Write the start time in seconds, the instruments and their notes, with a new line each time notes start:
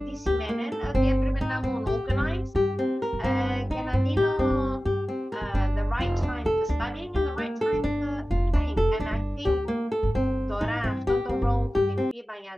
Already playing: upright bass G1, nylon-string guitar D4
0.26 upright bass D2, nylon-string guitar G4
0.49 nylon-string guitar A#3
0.72 nylon-string guitar A4
0.83 upright bass G1
0.94 upright bass G1, nylon-string guitar C4
1.40 upright bass A1, nylon-string guitar D#4
1.63 upright bass G2, nylon-string guitar C4
1.86 upright bass A1, nylon-string guitar G4
2.09 upright bass G2, nylon-string guitar C4
2.20 upright bass G1
2.55 upright bass G2, nylon-string guitar G4
2.79 nylon-string guitar C4
3.02 nylon-string guitar A#4
3.13 upright bass G1
3.24 upright bass G1, nylon-string guitar C4
3.70 upright bass A1, nylon-string guitar D#4
3.93 upright bass G2, nylon-string guitar C4
4.16 upright bass A1, nylon-string guitar G4
4.39 upright bass G2, nylon-string guitar C4
4.50 upright bass G1
4.85 upright bass G2, nylon-string guitar G4
5.09 nylon-string guitar C4
5.32 nylon-string guitar A#4
5.42 upright bass G1
5.54 upright bass G1, nylon-string guitar D4
5.99 upright bass F1, nylon-string guitar F4
6.22 upright bass D2, nylon-string guitar D4
6.45 upright bass F1, nylon-string guitar A4
6.69 upright bass D2, nylon-string guitar D4
6.80 upright bass G1
7.14 upright bass D2, nylon-string guitar G4
7.38 nylon-string guitar A#3
7.61 nylon-string guitar A4
7.73 upright bass G1
7.84 upright bass G1, nylon-string guitar D4
8.30 upright bass F1, nylon-string guitar F4
8.53 upright bass D2, nylon-string guitar D4
8.77 upright bass F1, nylon-string guitar A4
9.00 upright bass D2, nylon-string guitar D4
9.11 upright bass G1
9.45 upright bass D2, nylon-string guitar G4
9.68 nylon-string guitar A#3
9.92 nylon-string guitar A4
10.03 upright bass G1
10.15 upright bass G1, nylon-string guitar C4
10.61 upright bass A1, nylon-string guitar D#4
10.84 upright bass G2, nylon-string guitar C4
11.07 upright bass A1, nylon-string guitar G4
11.29 upright bass G2, nylon-string guitar C4
11.42 upright bass G1
11.75 upright bass G2, nylon-string guitar G4
11.98 nylon-string guitar C4